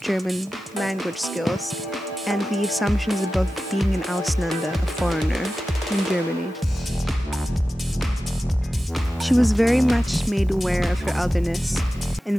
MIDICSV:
0, 0, Header, 1, 7, 480
1, 0, Start_track
1, 0, Key_signature, 1, "minor"
1, 0, Tempo, 468750
1, 1023, Time_signature, 4, 2, 24, 8
1, 12481, End_track
2, 0, Start_track
2, 0, Title_t, "Ambient pad"
2, 0, Program_c, 0, 92
2, 0, Note_on_c, 0, 64, 85
2, 0, Note_on_c, 0, 69, 89
2, 0, Note_on_c, 0, 74, 82
2, 0, Note_on_c, 0, 79, 90
2, 6300, Note_off_c, 0, 79, 0
2, 6302, Note_off_c, 0, 64, 0
2, 6302, Note_off_c, 0, 74, 0
2, 6303, Note_off_c, 0, 69, 0
2, 12481, End_track
3, 0, Start_track
3, 0, Title_t, "Synth stab"
3, 0, Program_c, 1, 62
3, 782, Note_on_c, 1, 59, 91
3, 782, Note_on_c, 1, 64, 82
3, 782, Note_on_c, 1, 67, 98
3, 871, Note_off_c, 1, 67, 0
3, 872, Note_off_c, 1, 59, 0
3, 872, Note_off_c, 1, 64, 0
3, 1261, Note_on_c, 1, 59, 78
3, 1261, Note_on_c, 1, 64, 72
3, 1261, Note_on_c, 1, 67, 82
3, 1351, Note_off_c, 1, 59, 0
3, 1351, Note_off_c, 1, 64, 0
3, 1351, Note_off_c, 1, 67, 0
3, 2357, Note_on_c, 1, 67, 106
3, 2358, Note_on_c, 1, 59, 94
3, 2358, Note_on_c, 1, 64, 86
3, 2426, Note_off_c, 1, 59, 0
3, 2426, Note_off_c, 1, 64, 0
3, 2426, Note_off_c, 1, 67, 0
3, 4621, Note_on_c, 1, 59, 89
3, 4622, Note_on_c, 1, 64, 83
3, 4622, Note_on_c, 1, 67, 98
3, 4711, Note_off_c, 1, 59, 0
3, 4711, Note_off_c, 1, 64, 0
3, 4711, Note_off_c, 1, 67, 0
3, 5101, Note_on_c, 1, 59, 77
3, 5101, Note_on_c, 1, 64, 74
3, 5101, Note_on_c, 1, 67, 90
3, 5191, Note_off_c, 1, 59, 0
3, 5191, Note_off_c, 1, 64, 0
3, 5191, Note_off_c, 1, 67, 0
3, 12481, End_track
4, 0, Start_track
4, 0, Title_t, "FM bass"
4, 0, Program_c, 2, 39
4, 6782, Note_on_c, 2, 28, 96
4, 7006, Note_off_c, 2, 28, 0
4, 7022, Note_on_c, 2, 28, 99
4, 7377, Note_off_c, 2, 28, 0
4, 7398, Note_on_c, 2, 38, 98
4, 7617, Note_off_c, 2, 38, 0
4, 7638, Note_on_c, 2, 28, 94
4, 8097, Note_off_c, 2, 28, 0
4, 8117, Note_on_c, 2, 28, 98
4, 8336, Note_off_c, 2, 28, 0
4, 8356, Note_on_c, 2, 28, 96
4, 8576, Note_off_c, 2, 28, 0
4, 8596, Note_on_c, 2, 28, 99
4, 9056, Note_off_c, 2, 28, 0
4, 9077, Note_on_c, 2, 40, 99
4, 9536, Note_off_c, 2, 40, 0
4, 9557, Note_on_c, 2, 38, 96
4, 9776, Note_off_c, 2, 38, 0
4, 9795, Note_on_c, 2, 38, 95
4, 10256, Note_off_c, 2, 38, 0
4, 10277, Note_on_c, 2, 28, 96
4, 10496, Note_off_c, 2, 28, 0
4, 10621, Note_on_c, 2, 28, 102
4, 10846, Note_off_c, 2, 28, 0
4, 10860, Note_on_c, 2, 28, 97
4, 11216, Note_off_c, 2, 28, 0
4, 11238, Note_on_c, 2, 38, 97
4, 11457, Note_off_c, 2, 38, 0
4, 11477, Note_on_c, 2, 28, 96
4, 11937, Note_off_c, 2, 28, 0
4, 11958, Note_on_c, 2, 28, 96
4, 12177, Note_off_c, 2, 28, 0
4, 12196, Note_on_c, 2, 28, 97
4, 12416, Note_off_c, 2, 28, 0
4, 12437, Note_on_c, 2, 28, 96
4, 12481, Note_off_c, 2, 28, 0
4, 12481, End_track
5, 0, Start_track
5, 0, Title_t, "Riser"
5, 0, Program_c, 3, 103
5, 0, Note_on_c, 3, 60, 81
5, 6302, Note_off_c, 3, 60, 0
5, 12481, End_track
6, 0, Start_track
6, 0, Title_t, "Sub drop"
6, 0, Program_c, 4, 103
6, 6782, Note_on_c, 4, 60, 80
6, 8703, Note_off_c, 4, 60, 0
6, 12481, End_track
7, 0, Start_track
7, 0, Title_t, "Drums"
7, 63, Note_on_c, 9, 38, 51
7, 165, Note_off_c, 9, 38, 0
7, 199, Note_on_c, 9, 42, 55
7, 301, Note_off_c, 9, 42, 0
7, 302, Note_on_c, 9, 46, 99
7, 404, Note_off_c, 9, 46, 0
7, 439, Note_on_c, 9, 42, 66
7, 541, Note_off_c, 9, 42, 0
7, 543, Note_on_c, 9, 38, 54
7, 645, Note_off_c, 9, 38, 0
7, 679, Note_on_c, 9, 42, 54
7, 781, Note_off_c, 9, 42, 0
7, 782, Note_on_c, 9, 46, 99
7, 885, Note_off_c, 9, 46, 0
7, 920, Note_on_c, 9, 42, 67
7, 1022, Note_off_c, 9, 42, 0
7, 1023, Note_on_c, 9, 38, 55
7, 1125, Note_off_c, 9, 38, 0
7, 1160, Note_on_c, 9, 42, 37
7, 1262, Note_off_c, 9, 42, 0
7, 1262, Note_on_c, 9, 46, 109
7, 1364, Note_off_c, 9, 46, 0
7, 1399, Note_on_c, 9, 42, 65
7, 1501, Note_off_c, 9, 42, 0
7, 1503, Note_on_c, 9, 38, 59
7, 1605, Note_off_c, 9, 38, 0
7, 1639, Note_on_c, 9, 42, 36
7, 1742, Note_off_c, 9, 42, 0
7, 1743, Note_on_c, 9, 46, 111
7, 1845, Note_off_c, 9, 46, 0
7, 1879, Note_on_c, 9, 42, 66
7, 1982, Note_off_c, 9, 42, 0
7, 1983, Note_on_c, 9, 38, 66
7, 2085, Note_off_c, 9, 38, 0
7, 2119, Note_on_c, 9, 42, 55
7, 2222, Note_off_c, 9, 42, 0
7, 2222, Note_on_c, 9, 46, 108
7, 2325, Note_off_c, 9, 46, 0
7, 2358, Note_on_c, 9, 42, 62
7, 2461, Note_off_c, 9, 42, 0
7, 2462, Note_on_c, 9, 38, 66
7, 2564, Note_off_c, 9, 38, 0
7, 2598, Note_on_c, 9, 42, 55
7, 2701, Note_off_c, 9, 42, 0
7, 2701, Note_on_c, 9, 46, 104
7, 2804, Note_off_c, 9, 46, 0
7, 2838, Note_on_c, 9, 42, 71
7, 2941, Note_off_c, 9, 42, 0
7, 2941, Note_on_c, 9, 36, 127
7, 2941, Note_on_c, 9, 38, 70
7, 3044, Note_off_c, 9, 36, 0
7, 3044, Note_off_c, 9, 38, 0
7, 3078, Note_on_c, 9, 42, 35
7, 3180, Note_off_c, 9, 42, 0
7, 3181, Note_on_c, 9, 38, 74
7, 3181, Note_on_c, 9, 46, 106
7, 3283, Note_off_c, 9, 38, 0
7, 3283, Note_off_c, 9, 46, 0
7, 3317, Note_on_c, 9, 42, 66
7, 3420, Note_off_c, 9, 42, 0
7, 3421, Note_on_c, 9, 36, 118
7, 3421, Note_on_c, 9, 38, 77
7, 3523, Note_off_c, 9, 38, 0
7, 3524, Note_off_c, 9, 36, 0
7, 3559, Note_on_c, 9, 42, 34
7, 3661, Note_off_c, 9, 42, 0
7, 3662, Note_on_c, 9, 38, 82
7, 3662, Note_on_c, 9, 46, 115
7, 3764, Note_off_c, 9, 38, 0
7, 3764, Note_off_c, 9, 46, 0
7, 3798, Note_on_c, 9, 42, 62
7, 3900, Note_off_c, 9, 42, 0
7, 3901, Note_on_c, 9, 36, 127
7, 3901, Note_on_c, 9, 38, 81
7, 4003, Note_off_c, 9, 38, 0
7, 4004, Note_off_c, 9, 36, 0
7, 4038, Note_on_c, 9, 42, 52
7, 4140, Note_off_c, 9, 42, 0
7, 4140, Note_on_c, 9, 38, 84
7, 4140, Note_on_c, 9, 46, 109
7, 4243, Note_off_c, 9, 38, 0
7, 4243, Note_off_c, 9, 46, 0
7, 4277, Note_on_c, 9, 42, 63
7, 4380, Note_off_c, 9, 42, 0
7, 4381, Note_on_c, 9, 36, 125
7, 4381, Note_on_c, 9, 38, 84
7, 4483, Note_off_c, 9, 38, 0
7, 4484, Note_off_c, 9, 36, 0
7, 4518, Note_on_c, 9, 42, 51
7, 4620, Note_off_c, 9, 42, 0
7, 4621, Note_on_c, 9, 38, 88
7, 4621, Note_on_c, 9, 46, 110
7, 4724, Note_off_c, 9, 38, 0
7, 4724, Note_off_c, 9, 46, 0
7, 4757, Note_on_c, 9, 42, 67
7, 4860, Note_off_c, 9, 42, 0
7, 4861, Note_on_c, 9, 38, 90
7, 4862, Note_on_c, 9, 36, 127
7, 4963, Note_off_c, 9, 38, 0
7, 4964, Note_off_c, 9, 36, 0
7, 4997, Note_on_c, 9, 38, 78
7, 4997, Note_on_c, 9, 42, 35
7, 5099, Note_off_c, 9, 38, 0
7, 5099, Note_off_c, 9, 42, 0
7, 5101, Note_on_c, 9, 38, 92
7, 5101, Note_on_c, 9, 46, 107
7, 5102, Note_on_c, 9, 36, 64
7, 5204, Note_off_c, 9, 36, 0
7, 5204, Note_off_c, 9, 38, 0
7, 5204, Note_off_c, 9, 46, 0
7, 5238, Note_on_c, 9, 38, 85
7, 5238, Note_on_c, 9, 42, 65
7, 5341, Note_off_c, 9, 38, 0
7, 5341, Note_off_c, 9, 42, 0
7, 5341, Note_on_c, 9, 38, 97
7, 5342, Note_on_c, 9, 36, 118
7, 5444, Note_off_c, 9, 36, 0
7, 5444, Note_off_c, 9, 38, 0
7, 5478, Note_on_c, 9, 38, 84
7, 5478, Note_on_c, 9, 42, 34
7, 5580, Note_off_c, 9, 38, 0
7, 5580, Note_off_c, 9, 42, 0
7, 5582, Note_on_c, 9, 38, 101
7, 5582, Note_on_c, 9, 46, 115
7, 5684, Note_off_c, 9, 38, 0
7, 5684, Note_off_c, 9, 46, 0
7, 5718, Note_on_c, 9, 38, 86
7, 5718, Note_on_c, 9, 42, 65
7, 5820, Note_off_c, 9, 38, 0
7, 5820, Note_off_c, 9, 42, 0
7, 5821, Note_on_c, 9, 36, 127
7, 5821, Note_on_c, 9, 38, 103
7, 5890, Note_off_c, 9, 38, 0
7, 5890, Note_on_c, 9, 38, 91
7, 5924, Note_off_c, 9, 36, 0
7, 5958, Note_off_c, 9, 38, 0
7, 5958, Note_on_c, 9, 38, 91
7, 5958, Note_on_c, 9, 42, 53
7, 6009, Note_off_c, 9, 38, 0
7, 6009, Note_on_c, 9, 38, 94
7, 6060, Note_off_c, 9, 42, 0
7, 6062, Note_off_c, 9, 38, 0
7, 6062, Note_on_c, 9, 38, 107
7, 6062, Note_on_c, 9, 46, 115
7, 6130, Note_off_c, 9, 38, 0
7, 6130, Note_on_c, 9, 38, 91
7, 6164, Note_off_c, 9, 46, 0
7, 6199, Note_off_c, 9, 38, 0
7, 6199, Note_on_c, 9, 38, 93
7, 6199, Note_on_c, 9, 42, 63
7, 6250, Note_off_c, 9, 38, 0
7, 6250, Note_on_c, 9, 38, 91
7, 6301, Note_off_c, 9, 42, 0
7, 6352, Note_off_c, 9, 38, 0
7, 6782, Note_on_c, 9, 36, 126
7, 6782, Note_on_c, 9, 49, 102
7, 6790, Note_on_c, 9, 69, 43
7, 6884, Note_off_c, 9, 36, 0
7, 6885, Note_off_c, 9, 49, 0
7, 6892, Note_off_c, 9, 69, 0
7, 6926, Note_on_c, 9, 69, 31
7, 7023, Note_on_c, 9, 46, 105
7, 7029, Note_off_c, 9, 69, 0
7, 7030, Note_on_c, 9, 69, 79
7, 7125, Note_off_c, 9, 46, 0
7, 7132, Note_off_c, 9, 69, 0
7, 7159, Note_on_c, 9, 42, 70
7, 7166, Note_on_c, 9, 69, 34
7, 7256, Note_on_c, 9, 38, 123
7, 7262, Note_off_c, 9, 42, 0
7, 7262, Note_on_c, 9, 36, 115
7, 7269, Note_off_c, 9, 69, 0
7, 7270, Note_on_c, 9, 69, 44
7, 7359, Note_off_c, 9, 38, 0
7, 7364, Note_off_c, 9, 36, 0
7, 7372, Note_off_c, 9, 69, 0
7, 7502, Note_on_c, 9, 46, 108
7, 7502, Note_on_c, 9, 76, 61
7, 7509, Note_on_c, 9, 69, 82
7, 7604, Note_off_c, 9, 46, 0
7, 7604, Note_off_c, 9, 76, 0
7, 7612, Note_off_c, 9, 69, 0
7, 7638, Note_on_c, 9, 42, 68
7, 7645, Note_on_c, 9, 69, 34
7, 7741, Note_off_c, 9, 42, 0
7, 7742, Note_on_c, 9, 36, 121
7, 7748, Note_off_c, 9, 69, 0
7, 7749, Note_on_c, 9, 69, 45
7, 7844, Note_off_c, 9, 36, 0
7, 7852, Note_off_c, 9, 69, 0
7, 7878, Note_on_c, 9, 42, 55
7, 7885, Note_on_c, 9, 69, 32
7, 7980, Note_off_c, 9, 42, 0
7, 7982, Note_on_c, 9, 46, 105
7, 7988, Note_off_c, 9, 69, 0
7, 7989, Note_on_c, 9, 69, 80
7, 8084, Note_off_c, 9, 46, 0
7, 8091, Note_off_c, 9, 69, 0
7, 8118, Note_on_c, 9, 42, 68
7, 8126, Note_on_c, 9, 69, 34
7, 8215, Note_on_c, 9, 38, 127
7, 8221, Note_off_c, 9, 42, 0
7, 8222, Note_on_c, 9, 36, 127
7, 8228, Note_off_c, 9, 69, 0
7, 8229, Note_on_c, 9, 69, 45
7, 8318, Note_off_c, 9, 38, 0
7, 8324, Note_off_c, 9, 36, 0
7, 8331, Note_off_c, 9, 69, 0
7, 8358, Note_on_c, 9, 42, 59
7, 8365, Note_on_c, 9, 69, 33
7, 8460, Note_off_c, 9, 42, 0
7, 8462, Note_on_c, 9, 46, 103
7, 8468, Note_off_c, 9, 69, 0
7, 8469, Note_on_c, 9, 69, 79
7, 8564, Note_off_c, 9, 46, 0
7, 8571, Note_off_c, 9, 69, 0
7, 8599, Note_on_c, 9, 42, 72
7, 8606, Note_on_c, 9, 69, 35
7, 8701, Note_off_c, 9, 42, 0
7, 8702, Note_on_c, 9, 36, 126
7, 8708, Note_off_c, 9, 69, 0
7, 8710, Note_on_c, 9, 69, 44
7, 8804, Note_off_c, 9, 36, 0
7, 8812, Note_off_c, 9, 69, 0
7, 8846, Note_on_c, 9, 69, 30
7, 8941, Note_on_c, 9, 36, 62
7, 8943, Note_on_c, 9, 46, 110
7, 8949, Note_off_c, 9, 69, 0
7, 8950, Note_on_c, 9, 69, 75
7, 9044, Note_off_c, 9, 36, 0
7, 9045, Note_off_c, 9, 46, 0
7, 9053, Note_off_c, 9, 69, 0
7, 9079, Note_on_c, 9, 42, 68
7, 9086, Note_on_c, 9, 69, 33
7, 9177, Note_on_c, 9, 38, 123
7, 9181, Note_off_c, 9, 42, 0
7, 9181, Note_on_c, 9, 36, 116
7, 9189, Note_off_c, 9, 69, 0
7, 9190, Note_on_c, 9, 69, 43
7, 9279, Note_off_c, 9, 38, 0
7, 9284, Note_off_c, 9, 36, 0
7, 9292, Note_off_c, 9, 69, 0
7, 9423, Note_on_c, 9, 46, 110
7, 9423, Note_on_c, 9, 76, 59
7, 9430, Note_on_c, 9, 69, 79
7, 9525, Note_off_c, 9, 46, 0
7, 9525, Note_off_c, 9, 76, 0
7, 9532, Note_off_c, 9, 69, 0
7, 9559, Note_on_c, 9, 42, 67
7, 9566, Note_on_c, 9, 69, 33
7, 9661, Note_off_c, 9, 42, 0
7, 9661, Note_on_c, 9, 36, 127
7, 9669, Note_off_c, 9, 69, 0
7, 9670, Note_on_c, 9, 69, 44
7, 9764, Note_off_c, 9, 36, 0
7, 9772, Note_off_c, 9, 69, 0
7, 9799, Note_on_c, 9, 42, 54
7, 9806, Note_on_c, 9, 69, 30
7, 9901, Note_off_c, 9, 42, 0
7, 9902, Note_on_c, 9, 46, 113
7, 9909, Note_off_c, 9, 69, 0
7, 9909, Note_on_c, 9, 69, 78
7, 10004, Note_off_c, 9, 46, 0
7, 10011, Note_off_c, 9, 69, 0
7, 10038, Note_on_c, 9, 42, 67
7, 10045, Note_on_c, 9, 69, 34
7, 10136, Note_on_c, 9, 38, 126
7, 10140, Note_off_c, 9, 42, 0
7, 10141, Note_on_c, 9, 36, 127
7, 10148, Note_off_c, 9, 69, 0
7, 10149, Note_on_c, 9, 69, 43
7, 10239, Note_off_c, 9, 38, 0
7, 10243, Note_off_c, 9, 36, 0
7, 10252, Note_off_c, 9, 69, 0
7, 10278, Note_on_c, 9, 42, 56
7, 10286, Note_on_c, 9, 69, 32
7, 10381, Note_off_c, 9, 42, 0
7, 10381, Note_on_c, 9, 46, 112
7, 10388, Note_off_c, 9, 69, 0
7, 10388, Note_on_c, 9, 69, 75
7, 10483, Note_off_c, 9, 46, 0
7, 10490, Note_off_c, 9, 69, 0
7, 10518, Note_on_c, 9, 42, 69
7, 10526, Note_on_c, 9, 69, 33
7, 10621, Note_off_c, 9, 42, 0
7, 10621, Note_on_c, 9, 36, 127
7, 10628, Note_off_c, 9, 69, 0
7, 10629, Note_on_c, 9, 69, 43
7, 10724, Note_off_c, 9, 36, 0
7, 10731, Note_off_c, 9, 69, 0
7, 10766, Note_on_c, 9, 69, 30
7, 10862, Note_on_c, 9, 46, 111
7, 10868, Note_off_c, 9, 69, 0
7, 10869, Note_on_c, 9, 69, 73
7, 10964, Note_off_c, 9, 46, 0
7, 10971, Note_off_c, 9, 69, 0
7, 10998, Note_on_c, 9, 42, 65
7, 11005, Note_on_c, 9, 69, 32
7, 11096, Note_on_c, 9, 38, 121
7, 11100, Note_off_c, 9, 42, 0
7, 11101, Note_on_c, 9, 36, 123
7, 11107, Note_off_c, 9, 69, 0
7, 11109, Note_on_c, 9, 69, 42
7, 11198, Note_off_c, 9, 38, 0
7, 11204, Note_off_c, 9, 36, 0
7, 11211, Note_off_c, 9, 69, 0
7, 11343, Note_on_c, 9, 46, 120
7, 11343, Note_on_c, 9, 76, 62
7, 11350, Note_on_c, 9, 69, 79
7, 11445, Note_off_c, 9, 46, 0
7, 11445, Note_off_c, 9, 76, 0
7, 11452, Note_off_c, 9, 69, 0
7, 11479, Note_on_c, 9, 42, 66
7, 11486, Note_on_c, 9, 69, 33
7, 11581, Note_off_c, 9, 42, 0
7, 11582, Note_on_c, 9, 36, 127
7, 11588, Note_off_c, 9, 69, 0
7, 11589, Note_on_c, 9, 69, 43
7, 11684, Note_off_c, 9, 36, 0
7, 11691, Note_off_c, 9, 69, 0
7, 11718, Note_on_c, 9, 42, 51
7, 11725, Note_on_c, 9, 69, 30
7, 11820, Note_off_c, 9, 42, 0
7, 11821, Note_on_c, 9, 46, 115
7, 11827, Note_off_c, 9, 69, 0
7, 11828, Note_on_c, 9, 69, 75
7, 11923, Note_off_c, 9, 46, 0
7, 11931, Note_off_c, 9, 69, 0
7, 11958, Note_on_c, 9, 42, 66
7, 11965, Note_on_c, 9, 69, 32
7, 12056, Note_on_c, 9, 38, 121
7, 12060, Note_off_c, 9, 42, 0
7, 12062, Note_on_c, 9, 36, 127
7, 12067, Note_off_c, 9, 69, 0
7, 12069, Note_on_c, 9, 69, 42
7, 12158, Note_off_c, 9, 38, 0
7, 12164, Note_off_c, 9, 36, 0
7, 12171, Note_off_c, 9, 69, 0
7, 12198, Note_on_c, 9, 42, 53
7, 12205, Note_on_c, 9, 69, 32
7, 12300, Note_off_c, 9, 42, 0
7, 12301, Note_on_c, 9, 46, 109
7, 12308, Note_off_c, 9, 69, 0
7, 12308, Note_on_c, 9, 69, 74
7, 12403, Note_off_c, 9, 46, 0
7, 12410, Note_off_c, 9, 69, 0
7, 12438, Note_on_c, 9, 42, 67
7, 12445, Note_on_c, 9, 69, 34
7, 12481, Note_off_c, 9, 42, 0
7, 12481, Note_off_c, 9, 69, 0
7, 12481, End_track
0, 0, End_of_file